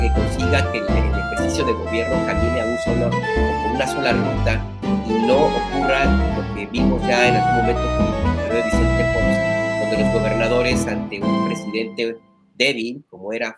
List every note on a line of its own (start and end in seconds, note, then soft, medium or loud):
0.00 0.12 C2 loud
0.00 0.12 C4 medium
0.00 0.12 E4 medium
0.00 0.12 G4 loud
0.00 0.16 G5 loud
0.14 0.35 G1 loud
0.14 0.24 C3 loud
0.14 0.25 E3 loud
0.14 0.25 A3 loud
0.14 0.36 C4 loud
0.14 0.25 C4 loud
0.14 0.36 E4 medium
0.14 0.25 F4 loud
0.14 0.36 G4 loud
0.14 0.26 E5 loud
0.39 0.60 F2 loud
0.39 0.60 E4 medium
0.39 0.60 F4 medium
0.39 0.60 A4 loud
0.39 0.63 F5 loud
0.64 0.87 D5 medium
0.87 1.09 C2 loud
0.87 0.97 C3 medium
0.87 0.98 E3 loud
0.87 0.98 A3 loud
0.87 0.98 C4 loud
0.87 1.09 E4 medium
0.87 1.09 F4 medium
0.87 0.98 F4 loud
0.87 1.09 A4 loud
0.87 0.99 E5 loud
1.12 1.38 F5 medium
1.36 2.08 E2 loud
1.36 1.47 E3 medium
1.36 1.47 A3 medium
1.36 2.08 C4 medium
1.36 1.47 C4 loud
1.36 2.08 E4 medium
1.36 1.48 E4 loud
1.36 2.08 A4 loud
1.36 1.48 D5 loud
1.60 1.71 C5 medium
1.86 3.07 E5 loud
2.11 2.32 E2 loud
2.11 2.21 B2 medium
2.11 2.21 E3 loud
2.11 2.21 G#3 loud
2.11 2.21 B3 medium
2.11 2.33 C4 medium
2.11 2.33 E4 medium
2.11 2.21 E4 loud
2.11 2.33 A4 medium
2.36 2.57 E2 loud
2.36 2.57 B3 medium
2.36 2.58 E4 medium
2.36 2.58 G#4 medium
2.86 3.07 B1 loud
2.86 2.96 B2 medium
2.86 2.96 E3 medium
2.86 2.96 G#3 medium
2.86 3.07 B3 medium
2.86 2.96 B3 loud
2.86 3.08 E4 medium
2.86 2.96 E4 loud
2.86 3.08 G#4 medium
3.11 3.17 B4 loud
3.11 3.17 B5 loud
3.23 3.69 A4 loud
3.23 3.70 A5 loud
3.35 4.06 D2 loud
3.35 3.45 D3 loud
3.35 3.45 A3 loud
3.35 4.07 D4 medium
3.35 3.46 D4 loud
3.35 4.07 F4 medium
3.35 3.45 F4 loud
3.35 4.07 A4 loud
3.73 3.85 G4 medium
3.73 3.87 G5 medium
3.86 4.20 F4 medium
3.86 4.21 F5 loud
4.10 4.31 A1 loud
4.10 4.19 B2 medium
4.10 4.19 D3 loud
4.10 4.19 G3 medium
4.10 4.20 B3 medium
4.10 4.31 D4 medium
4.10 4.31 F4 medium
4.10 4.20 G4 loud
4.10 4.31 A4 loud
4.23 4.34 E4 medium
4.23 4.34 E5 medium
4.34 4.55 G1 medium
4.34 4.55 D4 medium
4.34 4.55 G4 medium
4.34 4.55 B4 loud
4.82 5.04 D2 loud
4.82 4.92 B2 medium
4.82 4.92 D3 medium
4.82 4.92 G3 loud
4.82 4.92 B3 loud
4.82 5.04 D4 medium
4.82 4.93 G4 loud
4.82 5.04 G4 medium
4.82 5.04 B4 loud
5.08 5.20 A4 loud
5.08 5.20 A5 loud
5.21 5.66 G#4 loud
5.21 5.67 G#5 loud
5.31 6.01 F#1 medium
5.31 5.41 C#3 medium
5.31 5.41 F#3 medium
5.31 5.41 A#3 medium
5.31 5.41 C#4 loud
5.31 6.01 C#4 medium
5.31 6.01 F#4 medium
5.31 5.41 F#4 loud
5.31 6.02 A#4 loud
5.69 5.80 F#4 medium
5.69 5.82 F#5 medium
5.82 6.15 F4 medium
5.82 6.19 F5 loud
6.03 6.24 C#2 loud
6.03 6.13 E3 loud
6.03 6.13 G3 loud
6.03 6.13 C#4 loud
6.03 6.25 C#4 medium
6.03 6.14 E4 loud
6.03 6.25 F#4 medium
6.03 6.25 A#4 loud
6.18 6.29 E4 medium
6.18 6.30 E5 medium
6.28 6.49 A1 loud
6.28 6.49 C#4 loud
6.28 6.49 G4 medium
6.28 6.49 A4 medium
6.76 6.97 E1 loud
6.76 6.86 E3 loud
6.76 6.86 G3 loud
6.76 6.98 C#4 medium
6.76 6.86 C#4 medium
6.76 6.87 E4 loud
6.76 6.98 G4 medium
6.76 6.98 A4 medium
7.01 7.13 G4 loud
7.01 7.14 G5 loud
7.14 7.59 F#4 medium
7.14 7.60 F#5 loud
7.24 7.95 B1 loud
7.24 7.34 B2 loud
7.24 7.35 D#3 loud
7.24 7.35 A3 loud
7.24 7.95 B3 medium
7.24 7.35 B3 loud
7.24 7.95 D#4 medium
7.24 7.35 F#4 loud
7.24 7.95 A4 loud
7.62 7.68 E4 medium
7.62 7.70 E5 medium
7.74 8.09 D#4 medium
7.74 8.09 D#5 loud
7.97 8.19 F#1 loud
7.97 8.08 B2 loud
7.97 8.08 E3 loud
7.97 8.08 G#3 loud
7.97 8.20 B3 medium
7.97 8.08 B3 loud
7.97 8.20 D#4 medium
7.97 8.09 E4 loud
7.97 8.20 A4 loud
8.12 8.23 C#4 medium
8.12 8.23 C#5 loud
8.21 8.43 E2 loud
8.21 8.29 B3 medium
8.21 8.44 B3 loud
8.21 8.44 E4 medium
8.21 8.44 G#4 loud
8.21 8.30 B4 loud
8.36 8.47 D4 medium
8.36 8.48 D5 medium
8.48 10.67 E4 medium
8.48 10.68 E5 loud
8.72 8.93 B1 loud
8.72 8.81 B2 loud
8.72 8.81 E3 loud
8.72 8.82 G#3 loud
8.72 8.93 B3 medium
8.72 8.82 B3 loud
8.72 8.93 E4 medium
8.72 8.82 E4 loud
8.72 8.93 G#4 loud
9.03 9.09 F#1 medium
9.09 9.15 G1 medium
9.15 9.20 G#1 medium
9.21 9.92 A1 loud
9.21 9.31 E3 medium
9.21 9.31 G3 medium
9.21 9.92 C4 medium
9.21 9.31 C4 loud
9.21 9.31 E4 loud
9.21 9.92 G4 medium
9.21 9.92 A4 medium
9.94 10.67 E1 loud
9.94 10.04 E3 medium
9.94 10.04 G3 loud
9.94 10.05 C4 medium
9.94 10.67 C4 medium
9.94 10.05 E4 loud
9.94 10.67 G4 medium
9.94 10.67 A4 loud
10.70 10.92 E2 loud
10.70 10.80 B2 medium
10.70 10.80 D3 medium
10.70 10.80 G#3 loud
10.70 10.80 B3 loud
10.70 10.92 D4 medium
10.70 10.80 E4 loud
10.70 10.93 E4 medium
10.70 10.93 G#4 medium
11.21 11.42 A1 medium
11.21 11.41 A2 medium
11.21 11.41 E3 medium
11.21 11.41 G3 medium
11.21 11.42 C4 medium
11.21 11.42 E4 loud
11.21 11.42 G4 medium
11.21 11.42 A4 medium
11.21 11.45 C5 medium
11.21 11.45 C6 medium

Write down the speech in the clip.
que consiga que el, ejercicio de gobierno camine a un solo, por una sola ruta y no ocurra lo que vimos ya en algún momento con el periodo de Vicente Fox, donde los gobernadores ante un presidente débil, como era